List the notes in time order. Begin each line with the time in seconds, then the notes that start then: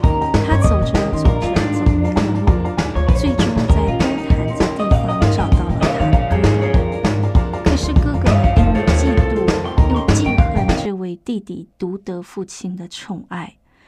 0.03 D#2 D#3 A#3 C#4 G4 D#5 G5 A#5, kick, closed hi-hat
0.21 A#3 C#4 G4 D#5 G5 A#5, closed hi-hat
0.34 G#2 D#3 A#3 C#4 G4 D#5 G5 A#5, snare, closed hi-hat
0.51 G2 A#3 C#4 G4 C#5 D#5 G5 C6, closed hi-hat
0.63 D#2 D#3 A#3 C#4 G4 D#5 G5 A#5, kick, closed hi-hat
0.81 A#2 A#3 C#4 G4 D#5 G5 A#5, closed hi-hat
0.94 C3 D#3 A#3 C#4 G4 D#5 G5 A#5, snare, closed hi-hat
1.11 D#3 A#3 C#4 G4 D#5 G5 C6, closed hi-hat
1.24 A#1 A#2 F3 G#3 D4 F4 A#4 D5 F5 A#5, kick, closed hi-hat
1.42 F2 G#3 D4 F4 D5 F5 A#5, closed hi-hat
1.55 G#2 A#2 F3 G#3 D4 F4 D5 F5 G5, snare, closed hi-hat
1.73 G#3 D4 F4 D5 F5 C6, closed hi-hat
1.85 F2 F3 G#3 D4 F4 D5 F5 A#5, kick, closed hi-hat
2.02 G#3 D4 F4 D5 F5 A#5, closed hi-hat
2.15 G#2 A#2 F3 G#3 D4 F4 D5 F5 A#5, snare, closed hi-hat
2.34 G#3 D4 F4 D5 F5 A#5, closed hi-hat
2.47 F2 A#2 F3 G#3 D4 F4 D5 F5 A#5, kick, closed hi-hat
2.64 G#3 D4 F4 D5 F5 A#5, closed hi-hat
2.77 D#2 A#2 F3 G#3 D4 F4 D5 F5 G#5, snare, closed hi-hat
2.95 D2 G#3 D4 F4 C#5 D5 F5 A#5, closed hi-hat
3.07 A#1 F3 G#3 D4 F4 C#5 D5 F5 A#5, kick, closed hi-hat
3.25 F2 G#3 D4 F4 D5 F5 A#5, closed hi-hat
3.38 G2 A#2 F3 G#3 D4 F4 D5 F5 A#5, snare, closed hi-hat
3.56 A#2 G#3 D4 F4 D5 F5 A#5, snare
3.68 D#2 D#3 A#3 C#4 G4 A#4 D#5 G5 A#5, kick, closed hi-hat
3.86 A#2 A#3 C#4 F4 G4 D#5 G5 A#5, closed hi-hat
3.99 C#3 D#3 A#3 C#4 D#4 G4 D#5 G5 A#5, snare, closed hi-hat
4.17 A#3 C#4 G4 D#5 G5 A#5, closed hi-hat
4.30 A#2 D#3 A#3 C#4 G4 D#5 G5 A#5, kick, closed hi-hat
4.47 A#3 C#4 G4 D#5 G5 C6, closed hi-hat
4.60 C#3 D#3 A#3 C#4 G4 D#5 G5 C6, snare, closed hi-hat
4.78 A#3 C#4 G4 D#5 G5 C#6, closed hi-hat
4.91 A#2 D#3 A#3 C#4 G4 D#5 F5 G5 A#5, kick, closed hi-hat
5.08 A#3 C#4 G4 D#5 G5 A#5, closed hi-hat
5.21 G#2 D#3 A#3 C#4 G4 D#5 F5 G5 C6, snare, closed hi-hat
5.38 G2 A#3 C#4 G4 D#5 G5 A#5, closed hi-hat
5.51 D#2 D#3 A#3 C#4 G4 D#5 G5 C6, kick, closed hi-hat
5.68 A#2 A#3 C#4 G4 D#5 G5 A#5, closed hi-hat
5.81 C3 D#3 A#3 C#4 G4 C#5 D#5 F5 G5 A#5, snare, closed hi-hat
5.99 D#3 A#3 C#4 G4 C#5 D#5 F5 G5 A#5, closed hi-hat
6.12 A#1 A#2 F3 G#3 D4 F4 C#5 D5 F5 A#5, kick, closed hi-hat
6.30 F2 G#3 D4 F4 G#4 C#5 D5 F5 A#5, closed hi-hat
6.43 G#2 A#2 F3 G#3 D4 F4 G#4 C#5 D5 F5 A#5, snare, closed hi-hat
6.61 G#3 D4 F4 G#4 C#5 D5 F5 A#5, closed hi-hat
6.74 F2 F3 G#3 D4 F4 A#4 D5 F5 G5, kick, closed hi-hat
6.92 G#3 D4 F4 D5 F5 A#5, closed hi-hat
7.03 G#2 A#2 F3 G#3 D4 F4 D5 F5 A#5, snare, closed hi-hat
7.22 G#3 D4 F4 D5 F5 A#5, closed hi-hat
7.35 F2 A#2 F3 G#3 D4 F4 D5 F5 A#5, kick, closed hi-hat
7.53 G#3 D4 F4 D5 F5 A#5, closed hi-hat
7.66 D#2 A#2 F3 G#3 D4 F4 D5 F5 A#5, snare, closed hi-hat
7.83 D2 G#3 D4 F4 D5 F5 C6, closed hi-hat
7.95 A#1 F3 G#3 D4 F4 D5 F5 A#5, kick, closed hi-hat
8.13 F2 G#3 D4 F4 D5 F5 A#5, closed hi-hat
8.25 G2 A#2 F3 G#3 D4 F4 C#5 D5 F5 A#5, snare, closed hi-hat
8.42 G1 G#3 D4 F4 C#5 F5 A#5, kick, closed hi-hat
8.55 F1 F2 C3 D#3 A3 C4 F4 C5 F5 A5, kick, closed hi-hat
8.74 C2 D#3 A3 C4 F4 A4 C5 C#5 F5 A5, closed hi-hat
8.86 D#2 F2 C3 D#3 A3 C4 F4 A4 C5 C#5 F5 G5, snare, closed hi-hat
9.04 D#3 A3 C4 F4 A4 C5 C#5 F5 A5, closed hi-hat
9.16 C2 D#3 A3 C4 F4 C5 F5 A5, kick, closed hi-hat
9.20 A4
9.34 D#3 A3 C4 F4 C5 F5 C6, closed hi-hat
9.47 F2 C3 D#3 A3 C4 F4 C5 F5 A5, snare, closed hi-hat
9.65 D#3 A3 C4 F4 C5 F5 G5 C6, closed hi-hat
9.77 D#2 D#3 A#3 C#4 G4 D#5 G5 A#5, kick, closed hi-hat
9.94 A#3 C#4 G4 D#5 G5 C6, closed hi-hat
10.07 G#2 D#3 A#3 C#4 G4 D#5 G5 A#5 C#6, snare, closed hi-hat
10.25 G2 A#3 C#4 G4 D#5 G5 C#6, closed hi-hat
10.38 D#2 D#3 A#3 C#4 G4 D#5 F5 G5 C6, kick, closed hi-hat
10.55 A#2 A#3 C#4 G4 D#5 G5 A#5, closed hi-hat
10.68 C3 D#3 A#3 C#4 G4 D#5 F5 G5 A#5, snare, closed hi-hat